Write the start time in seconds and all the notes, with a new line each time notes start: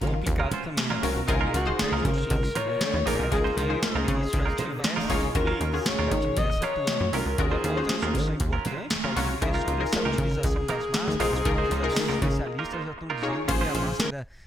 Already playing: F#3 C#4 F4 A#4
0.01 D#3, muted clean electric guitar stroke, kick, closed hi-hat
0.14 muted clean electric guitar stroke
0.26 D#2, muted clean electric guitar stroke, kick, closed hi-hat, muted conga
0.40 F#3 C#4 F4 A#4
0.51 F#3 C#4 F4 C5, closed hi-hat, muted conga, low conga
0.65 muted clean electric guitar stroke
0.77 muted clean electric guitar stroke, snare, closed hi-hat, high conga
0.90 F#3 C#4 F4 A#4, high conga
1.03 C2 F#3 C#4 F4 F#4 A#4, open hi-hat
1.16 muted clean electric guitar stroke
1.27 C#2 D#4 F4 G#4 A#4, muted clean electric guitar stroke, kick, closed hi-hat
1.41 A#3 D#4 F4 A#4
1.53 C#2 A#3 D#4 F4 F#4 A#4, closed hi-hat, muted conga
1.66 D#4 F4 G#4 C5, muted clean electric guitar stroke
1.79 G#4, muted clean electric guitar stroke, snare, closed hi-hat, high conga
1.92 C#2 A#3 D#4 F4 A#4
2.05 C#3 A#4, kick, closed hi-hat, muted conga, low conga
2.18 muted clean electric guitar stroke
2.30 C#2, muted clean electric guitar stroke, kick, closed hi-hat, muted conga
2.43 muted clean electric guitar stroke
2.55 A#3 D#4 F4 A#4 C#5, closed hi-hat, muted conga
2.68 muted clean electric guitar stroke
2.81 muted clean electric guitar stroke, snare, closed hi-hat, high conga
2.94 D#2, muted clean electric guitar stroke, high conga
3.05 A#1 A#3 D#4 F4 G#4 A#4, open hi-hat
3.19 C2 A#3 D#4 F4 A#4
3.31 C#2 D#4 F4 G#4 A#4, muted clean electric guitar stroke, kick, closed hi-hat
3.44 A#3 D#4 F4 C5
3.57 C#2 A#3 D#4 F4 A#4 C5, closed hi-hat, muted conga
3.69 D#4 F4 G#4 C5, muted clean electric guitar stroke
3.82 G#4, muted clean electric guitar stroke, snare, closed hi-hat, high conga
3.95 C#2 A#3 D#4 F4 A#4
4.08 C#3, muted clean electric guitar stroke, kick, closed hi-hat
4.21 muted clean electric guitar stroke
4.33 C#2, muted clean electric guitar stroke, kick, closed hi-hat, muted conga
4.45 A#3 D#4 F4 A#4
4.58 A#3 D#4 F4 C5, closed hi-hat, muted conga, low conga
4.71 muted clean electric guitar stroke
4.84 muted clean electric guitar stroke, snare, closed hi-hat, high conga
4.96 A#3 D#4 F4 A#4, high conga
5.09 C#2 A#3 D#4 F4 G#4 A#4 C#5, kick, open hi-hat
5.22 muted clean electric guitar stroke
5.35 D#2 C#4 F4 F#4 A#4, muted clean electric guitar stroke, kick, closed hi-hat
5.47 F#3 C#4 F4 A#4
5.60 D#2 F#3 C#4 F4 A#4, closed hi-hat, muted conga
5.73 C#4 F4 F#4 G#4, muted clean electric guitar stroke
5.86 C#5, muted clean electric guitar stroke, snare, closed hi-hat, high conga
5.99 D#2 F#3 C#4 F4 A#4
6.11 D#3, kick, closed hi-hat, muted conga, low conga
6.24 muted clean electric guitar stroke
6.37 D#2 D#5, muted clean electric guitar stroke, kick, closed hi-hat, muted conga
6.50 muted clean electric guitar stroke
6.62 F#3 C#4 F4 A#4 C#5, closed hi-hat, muted conga
6.75 muted clean electric guitar stroke
6.87 muted clean electric guitar stroke, snare, closed hi-hat, high conga
7.00 F#2, muted clean electric guitar stroke, high conga
7.13 C2 F#3 C#4 F4 F#4 A#4, open hi-hat
7.26 C#2 F#3 C#4 F4 A#4
7.38 D#2 C#4 F4 F#4 G#4 A#4, kick, closed hi-hat
7.51 F#3 C#4 F4 C5
7.64 D#2 F#3 C#4 F4 C5, closed hi-hat, muted conga
7.77 C#4 F4 F#4 C5, muted clean electric guitar stroke
7.89 muted clean electric guitar stroke, snare, closed hi-hat, high conga
8.02 D#2 F#3 C#4 F4 A#4
8.15 D#3, muted clean electric guitar stroke, kick, closed hi-hat, muted conga
8.28 muted clean electric guitar stroke
8.40 D#2, muted clean electric guitar stroke, kick, closed hi-hat, muted conga
8.53 F#3 C#4 F4 A#4
8.65 F#3 C#4 F4 C5, closed hi-hat, muted conga, low conga
8.79 muted clean electric guitar stroke
8.90 muted clean electric guitar stroke, snare, closed hi-hat, high conga
9.04 F#3 C#4 F4 A#4, high conga
9.16 C2 F#3 C#4 F4 F#4 A#4 C#5, open hi-hat
9.29 muted clean electric guitar stroke
9.41 C#2 D#4 F4 G#4 A#4, muted clean electric guitar stroke, kick, closed hi-hat
9.54 A#3 D#4 F4 A#4
9.67 C#2 A#3 D#4 F4 A#4, closed hi-hat, muted conga
9.80 D#4 F4 G#4 A#4, muted clean electric guitar stroke
9.93 A#4, muted clean electric guitar stroke, snare, closed hi-hat, high conga
10.05 C#2 A#3 D#4 F4 A#4
10.18 C#3, muted clean electric guitar stroke, kick, closed hi-hat, low conga
10.31 muted clean electric guitar stroke
10.43 C#2 G#4, muted clean electric guitar stroke, kick, closed hi-hat, muted conga
10.56 muted clean electric guitar stroke
10.68 A#3 D#4 F4 A#4, closed hi-hat, muted conga
10.82 muted clean electric guitar stroke
10.94 muted clean electric guitar stroke, snare, closed hi-hat, high conga
11.07 D#2, muted clean electric guitar stroke, high conga
11.20 A#1 A#3 D#4 F4 G#4 A#4 C5, open hi-hat
11.33 C2 A#3 D#4 F4 A#4
11.45 C#2 D#4 F4 G#4 A#4, kick, closed hi-hat
11.58 A#3 D#4 F4 C5
11.71 C#2 A#3 D#4 F4 C5, closed hi-hat, muted conga
11.83 D#4 F4 G#4 A#4, muted clean electric guitar stroke
11.96 muted clean electric guitar stroke, snare, closed hi-hat, high conga
12.08 C#2 A#3 D#4 F4 A#4
12.21 C#3, muted clean electric guitar stroke, kick, closed hi-hat, muted conga
12.33 muted clean electric guitar stroke
12.46 muted clean electric guitar stroke
12.59 A#3 D#4 F4 A#4
12.72 A#3 D#4 F4 C5
12.84 muted clean electric guitar stroke
12.98 muted clean electric guitar stroke
13.10 A#3 D#4 F4 A#4
13.22 A#3 D#4 F4 G#4 A#4 C#5
13.36 muted clean electric guitar stroke
13.48 A#1 C#4 F4 G#4 C5, muted clean electric guitar stroke, kick, closed hi-hat, crash
13.61 G#3 C#4 F4 C5
13.74 A#1 G#3 C#4 F4 C5, closed hi-hat, muted conga
13.87 muted clean electric guitar stroke
13.99 A#4, muted clean electric guitar stroke, snare, closed hi-hat, high conga